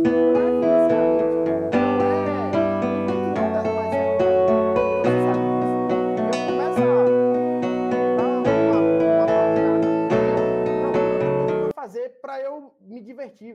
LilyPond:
\new Staff \with { instrumentName = "Steel-string acoustic guitar" } { \time 3/4 \key b \mixolydian \tempo 4 = 108 << { b8 gis'8 e'8 a'4. | <g b d' g'>8 g'8 d'8 e'8 b8 fis'8 | a8 a'8 cis'8 fis'8 a8 b'8 | <fis b dis' fis'>8 fis'8 dis'8 fis'8 a16 b16 fis'8 |
b8 fis'8 dis'8 fis'8 b8 fis'8 | <e cis' e' a'>8 b'8 e'8 a'8 cis'8 a'8 | <fis a dis' a'>8 a'8 dis'8 a'4. | } \\ { <e, e>4. e8 e,8 fis,8 | g,4. g4. | fis,4. fis4. | b,4. fis4. |
b,4. fis4. | a,4. e4. | b,4. fis8 cis8 dis8 | } >> }